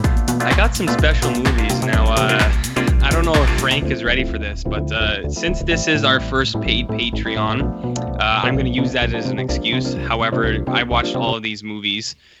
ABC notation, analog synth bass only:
X:1
M:4/4
L:1/16
Q:"Swing 16ths" 1/4=127
K:Dm
V:1 name="Analog synth bass" clef=bass
=B,,, z =B,,2 B,,,2 B,, B,, B,,,2 B,, B,,, B,,, z C, C, | C,, z C,2 C,,2 C, C, C,,2 C,2 C,,2 C, C, | D,, z D,,,2 D,,2 D,,, D,,, D,,2 D,,, z D,, z D,,, D,,, | A,,, z A,,2 A,,,2 A,, A,, A,,,2 A,, A,,, A,,, z A,, A,, |
=B,,, z =B,,2 B,,,2 B,, B,, B,,,2 B,, B,,, B,,, z C, C, | C,, z C,2 C,,2 C, C, C,,2 C, C,, C,, z C, C, |]